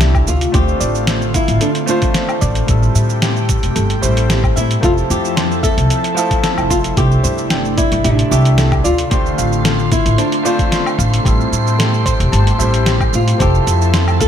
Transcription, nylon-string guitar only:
0.00 0.28 G4 loud
0.28 0.54 F4 medium
0.55 1.35 G4 loud
1.35 1.63 E4 medium
1.62 1.69 D4 medium
1.89 2.38 F4 medium
4.58 4.84 E4 loud
4.84 4.91 F4 loud
5.11 5.63 G4 loud
5.63 6.66 A4 loud
6.71 6.78 F4 medium
6.98 7.74 G4 loud
7.78 8.05 E4 medium
8.05 8.32 D4 medium
8.31 8.84 G4 loud
8.85 9.10 F4 medium
9.11 9.91 G4 loud
9.92 10.19 E4 medium
10.18 10.46 D4 medium
10.45 10.95 F4 medium
13.15 13.41 F4 medium
13.42 14.21 G4 loud
14.21 14.27 A4 loud

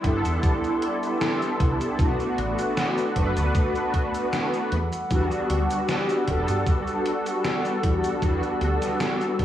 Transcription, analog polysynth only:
0.00 0.02 G3 medium
0.00 1.94 G3 medium
0.00 0.03 B3 medium
0.00 1.94 B3 medium
0.00 0.04 D4 medium
0.00 2.01 E4 loud
0.04 1.95 D4 medium
0.04 1.95 A4 loud
1.98 3.11 A3 medium
1.98 3.12 B3 medium
1.98 3.12 D4 medium
1.98 3.12 F#4 loud
3.14 4.69 A3 medium
3.14 4.69 B3 medium
3.14 4.70 D4 medium
3.14 4.70 B4 loud
5.09 6.23 G3 medium
5.09 6.23 B3 medium
5.09 6.24 D4 medium
5.09 6.24 F#4 loud
6.27 8.18 G3 loud
6.27 8.18 B3 medium
6.27 8.19 D4 medium
6.27 8.19 A4 loud
8.21 9.34 G3 medium
8.21 9.35 B3 medium
8.21 9.35 D4 medium
8.21 9.36 F#4 loud
9.38 9.45 G3 medium
9.38 9.45 B3 medium
9.38 9.45 D4 medium
9.38 9.45 A4 loud

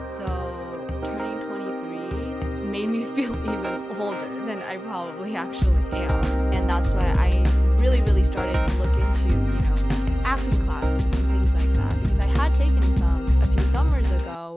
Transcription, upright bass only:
5.62 5.77 C2 loud
5.92 6.81 C2 medium
6.84 7.12 G1 medium
7.15 8.04 C2 loud
8.07 8.21 C2 loud
8.37 9.27 C2 medium
9.29 10.49 G1 medium
10.52 10.67 C2 loud
10.82 11.71 C2 medium
11.74 12.01 G1 medium
12.05 12.94 C2 loud
12.96 13.11 C2 loud
13.27 14.16 C2 medium

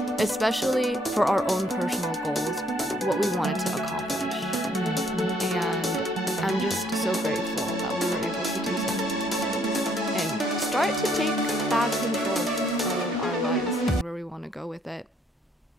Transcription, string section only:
0.00 10.36 A3 medium
0.00 3.41 B3 medium
0.00 3.41 D4 medium
3.44 6.89 F#3 medium
3.44 6.89 F#4 medium
6.92 10.37 C#4 medium
6.92 12.97 E4 medium
10.40 12.98 D3 medium
10.40 12.98 D4 medium
10.40 12.98 F#4 medium
10.40 12.98 A4 medium
13.88 14.01 A3 medium
13.88 14.01 B3 medium
13.88 14.01 D4 medium

